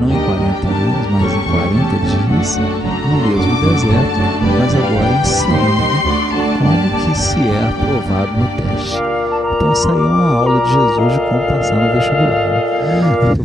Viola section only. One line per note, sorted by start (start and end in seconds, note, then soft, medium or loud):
0.00 0.10 A3 soft
0.10 0.37 G3 soft
0.10 0.37 D4 soft
0.38 0.64 G3 soft
0.38 0.64 D4 soft
0.65 0.91 G3 soft
0.65 0.91 D4 soft
0.92 1.19 G3 soft
0.92 1.19 D4 soft
1.20 1.46 A3 soft
1.20 1.46 C#4 soft
1.48 1.74 A3 soft
1.48 1.73 C#4 soft
1.75 2.01 A3 soft
1.75 2.01 C#4 soft
2.02 2.28 A3 soft
2.02 2.29 C#4 soft
2.29 2.55 A3 soft
2.29 2.55 D4 soft
2.56 2.81 A3 soft
2.56 2.81 D4 soft
2.82 3.08 A3 soft
2.82 3.08 D4 soft
3.09 3.35 A3 soft
3.09 3.35 D4 soft
3.36 3.61 A3 soft
3.36 3.61 D4 soft
3.62 3.88 A3 soft
3.62 3.88 D4 soft
3.90 4.16 A3 soft
3.90 4.15 D4 soft
4.17 4.43 A3 soft
4.17 4.42 D4 soft
4.43 4.69 G3 soft
4.43 4.69 D4 soft
4.70 4.96 G3 soft
4.70 4.96 D4 soft
4.97 5.23 G3 soft
4.97 5.23 D4 soft
5.24 5.50 G3 soft
5.24 5.51 D4 soft
5.51 5.77 G3 soft
5.51 5.77 D#4 soft
5.78 6.05 G3 soft
5.78 6.05 D#4 soft
6.06 6.33 A3 soft
6.06 6.33 D4 soft
6.34 6.62 A3 soft
6.34 6.61 D4 soft
6.62 6.90 A#3 soft
6.62 6.90 D4 soft
6.91 7.19 A#3 soft
6.91 7.19 D4 soft
7.20 7.47 A#3 soft
7.20 7.48 D4 soft
7.49 7.76 A#3 soft
7.49 7.76 D4 soft
7.77 8.05 A#3 soft
7.77 8.05 D4 soft
8.06 8.34 A#3 soft
8.06 8.34 D4 soft
8.35 8.62 A#3 soft
8.35 8.63 D4 soft
8.64 8.91 A#3 soft
8.64 8.91 D4 soft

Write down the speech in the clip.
não em 40 anos, mas em 40 dias, no mesmo deserto, mas agora ensinando como que se é aprovado no teste. Então essa aí é uma aula de Jesus de como passar no vestibular, né? muito